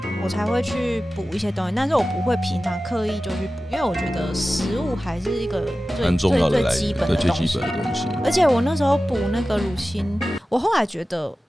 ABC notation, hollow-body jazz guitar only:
X:1
M:4/4
L:1/8
Q:"Swing" 1/4=92
K:Bbm
V:1 name="Hollow-body jazz guitar"
c d d z3 g2 | f e2 f f z3 | A c e c d =d e f | g f e d _c z3 |]